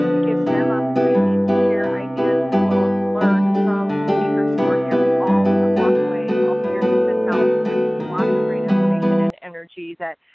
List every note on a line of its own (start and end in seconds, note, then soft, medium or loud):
0.00 0.43 D3 medium
0.00 0.41 F3 medium
0.00 0.41 B3 medium
0.00 0.41 D4 medium
0.46 1.12 C3 medium
0.46 0.79 B3 medium
0.46 0.79 E4 medium
0.46 0.79 G4 medium
0.96 1.43 B3 medium
0.96 1.43 E4 medium
0.96 1.43 G4 medium
1.15 1.80 G2 medium
1.48 1.93 B3 medium
1.48 1.93 E4 medium
1.48 1.93 G4 medium
1.84 2.49 C3 medium
2.17 2.38 B3 medium
2.17 2.38 E4 medium
2.17 2.38 G4 medium
2.52 3.17 G2 medium
2.52 2.62 B3 medium
2.52 2.63 E4 medium
2.52 2.63 G4 medium
2.71 3.16 B3 medium
2.71 3.16 E4 medium
2.71 3.16 G4 medium
3.21 3.86 G3 medium
3.21 3.50 A3 soft
3.21 3.50 D4 medium
3.21 3.50 G4 medium
3.54 4.01 A3 medium
3.54 4.01 D4 medium
3.54 4.01 G4 medium
3.89 4.54 D3 medium
4.07 4.53 A3 medium
4.07 4.53 D4 medium
4.07 4.53 G4 medium
4.58 5.23 C3 medium
4.58 4.78 B3 medium
4.58 4.78 E4 medium
4.58 4.78 G4 medium
4.91 5.37 B3 medium
4.91 5.38 E4 medium
4.91 5.38 G4 medium
5.27 5.92 G2 medium
5.45 5.73 B3 soft
5.45 5.73 E4 medium
5.45 5.73 G4 medium
5.76 6.23 A3 medium
5.76 6.23 B3 medium
5.76 6.23 F#4 medium
5.95 6.60 D3 medium
6.28 6.74 A3 medium
6.28 6.75 B3 medium
6.28 6.75 F#4 medium
6.64 7.28 A2 medium
6.81 7.27 A3 medium
6.81 7.27 B3 medium
6.81 7.27 F#4 medium
7.32 7.97 D#3 medium
7.32 7.60 A3 medium
7.32 7.61 B3 medium
7.32 7.61 F#4 medium
7.65 7.97 A3 medium
7.65 7.98 B3 medium
7.65 7.98 F#4 medium
8.00 8.65 D#3 medium
8.18 8.63 A3 medium
8.18 8.64 B3 medium
8.18 8.64 F#4 medium
8.68 9.30 E3 medium
8.68 8.89 G3 medium
8.68 8.89 B3 medium
8.68 8.89 E4 medium
9.02 9.30 G3 medium
9.02 9.30 B3 medium
9.02 9.30 E4 medium